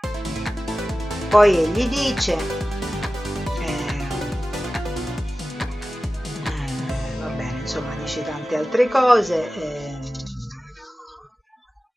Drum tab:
CC |----------------|----------------|----------------|----------------|
RD |x-x-x-x-x-x-x-x-|x-x-x-x-x-x-x-x-|x-x-x-x-x-x-x-x-|x-x-x-x-x-x-x-x-|
HH |xxoxxxoxxxoxxxox|xxoxxxoxxxoxxxox|xxoxxxoxxxoxxxox|xxoxxxoxxxoxxxox|
CP |----x-------x---|----x-x-----x---|----x-------x---|----x-x-----x---|
T2 |--o-----o----o--|--o-------oo---o|--o-----o----o--|--o-------oo---o|
BD |o---o---o---o---|o---o---o---o---|o---o---o---o---|o---o---o---o---|

CC |x---------------|----------------|
RD |----------------|----------------|
HH |----------------|----------------|
CP |----------------|----------------|
T2 |----------------|----------------|
BD |o---------------|----------------|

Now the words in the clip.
Poi egli dice, eh, eh, va bene, insomma dice tante altre cose, eh,